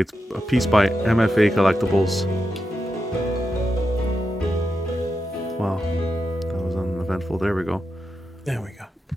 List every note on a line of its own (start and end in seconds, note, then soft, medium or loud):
0.13 0.31 F#4 medium
0.31 0.37 A4 soft
0.36 0.55 G#4 medium
0.55 1.13 E2 medium
0.55 1.05 E3 medium
0.55 0.99 G#3 medium
0.55 1.00 B3 medium
0.55 1.01 E4 medium
0.55 1.01 F#4 medium
0.55 0.80 B4 medium
0.78 0.93 E5 medium
0.94 0.99 D#5 medium
0.99 1.23 G#3 soft
0.99 1.23 B3 soft
0.99 1.23 E4 soft
0.99 1.21 F#4 medium
0.99 1.23 C#5 medium
1.22 1.43 B3 soft
1.22 1.44 E4 soft
1.22 1.43 F#4 soft
1.22 1.38 B4 medium
1.38 1.43 D#5 medium
1.42 1.66 G#3 medium
1.42 1.66 B3 soft
1.42 1.66 E4 medium
1.42 1.65 F#4 medium
1.42 1.66 C#5 medium
1.65 1.86 B3 soft
1.65 1.85 E4 soft
1.65 1.85 F#4 soft
1.65 1.86 B4 medium
1.85 2.40 F#2 medium
1.85 2.28 F#2 medium
1.85 2.28 C#3 medium
1.85 2.26 E3 medium
1.85 2.26 A#3 medium
1.85 2.27 E4 medium
1.85 2.28 F#4 medium
1.85 2.09 A#4 medium
2.10 2.29 G#4 medium
2.27 2.50 E3 soft
2.27 2.50 A#3 soft
2.27 2.50 E4 medium
2.27 2.50 F#4 soft
2.27 2.70 F#4 medium
2.51 2.70 E3 soft
2.51 2.70 A#3 soft
2.51 2.71 E4 soft
2.51 2.70 F#4 soft
2.71 2.93 E3 medium
2.71 2.93 A#3 soft
2.71 2.93 E4 medium
2.71 2.94 F#4 medium
2.71 2.92 F#4 medium
2.94 3.13 E3 soft
2.94 3.13 A#3 soft
2.94 3.12 E4 soft
2.94 3.13 F#4 soft
2.94 3.13 G#4 medium
3.12 3.39 B1 medium
3.12 3.54 B2 medium
3.12 3.52 F#3 medium
3.12 3.53 A3 medium
3.12 3.54 E4 medium
3.12 3.55 F#4 medium
3.12 3.36 B4 medium
3.36 3.55 E5 medium
3.52 4.09 B1 medium
3.52 3.76 F#3 soft
3.52 3.77 A3 soft
3.52 3.76 D#4 soft
3.52 3.76 F#4 medium
3.52 3.78 C#5 medium
3.76 3.97 A3 soft
3.76 3.97 D#4 soft
3.76 3.97 F#4 soft
3.76 3.87 B4 medium
3.88 3.96 B4 soft
3.97 4.40 F#3 medium
3.97 4.40 A3 medium
3.97 4.40 D#4 medium
3.97 4.40 F#4 medium
3.97 4.42 A4 medium
4.40 5.00 E2 medium
4.40 4.84 E3 medium
4.40 4.85 B3 medium
4.40 4.85 E4 medium
4.40 4.85 G#4 medium
4.40 4.88 G#4 medium
4.84 5.32 E3 soft
4.84 5.32 B3 medium
4.84 5.33 E4 soft
4.84 5.34 G#4 soft
4.88 5.31 B4 medium
5.33 5.77 E3 soft
5.33 5.86 B3 medium
5.33 5.92 E4 medium
5.33 5.98 G#4 medium
5.33 5.69 E5 medium
5.78 8.78 E3 medium
5.82 8.78 E2 medium
5.82 8.78 E5 medium
5.86 8.78 B3 medium
5.93 8.78 E4 medium
5.98 8.78 G#4 medium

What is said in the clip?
It's a piece by MFA Collectibles. Wow, that was uneventful. There we go. There we go.